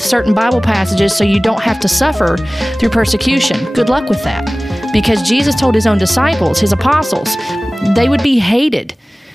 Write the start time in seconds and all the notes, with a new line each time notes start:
Already playing: F4 E5 A5
0.05 G3 C5, closed hi-hat
0.18 C2
0.28 A3
0.41 closed hi-hat
0.51 F2 F3 D5, closed hi-hat
0.64 A3
0.75 G3 E5, snare, cowbell
0.88 closed hi-hat
0.98 E3, kick
1.11 cross-stick
1.21 A3, kick
1.34 kick, cross-stick, closed hi-hat
1.44 G3, closed hi-hat, cowbell
1.57 cross-stick, closed hi-hat
1.68 C4 C#4 G#5, kick, snare
1.81 cross-stick, closed hi-hat
1.90 C#2 F3 G#4 D#5, closed hi-hat
2.02 C4 F5, cross-stick
2.14 G#3 D#5
2.27 closed hi-hat
2.37 C#2 D#3, closed hi-hat
2.61 C4 C5, snare, cowbell
2.74 closed hi-hat
2.84 C#2 G#3, closed hi-hat
3.02 kick
3.07 C4, cross-stick
3.20 C#2, cross-stick, closed hi-hat
3.30 F3 C5
3.37 closed hi-hat
3.43 C4, closed hi-hat, cowbell
3.54 G#3, snare
3.67 cross-stick
3.77 D#3 D#5, closed hi-hat
3.90 G#1
4.00 C4
4.13 closed hi-hat
4.23 C#2 G#3 F5, closed hi-hat
4.47 C4 G#5, snare, cowbell
4.60 closed hi-hat
4.70 F3, kick, closed hi-hat
4.76 closed hi-hat
4.83 C4, cross-stick, closed hi-hat
4.88 closed hi-hat
4.93 G#1 D#4, kick
5.06 C#2 G#3, kick, cross-stick, closed hi-hat
5.16 C4, closed hi-hat, cowbell
5.30 cross-stick, closed hi-hat
5.40 C#4 A5, kick, snare
5.44 kick, cross-stick
5.48 kick
5.53 C4, kick, closed hi-hat
5.55 kick
5.60 F2 G3 F4, kick, closed hi-hat
5.76 cross-stick
5.83 A3 E5 G5
5.99 closed hi-hat
6.09 F2 F3 A5, closed hi-hat
6.23 A3
6.28 E5
6.33 G3 C5, snare, cowbell
6.46 closed hi-hat
6.56 F2 E3, closed hi-hat
6.69 kick
6.79 A3, cross-stick
6.92 F2, cross-stick, closed hi-hat
7.03 G3 C5, closed hi-hat
7.16 closed hi-hat, cowbell
7.26 A3 A5, snare
7.39 cross-stick, closed hi-hat
7.49 F3, closed hi-hat
7.62 C2 A3
7.72 G3 E5
7.85 closed hi-hat
7.96 F2 E3, closed hi-hat
8.19 A3 C5, snare, cowbell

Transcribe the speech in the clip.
certain Bible passages so you don't have to suffer through persecution. Good luck with that. Because Jesus told his own disciples, his apostles, they would be hated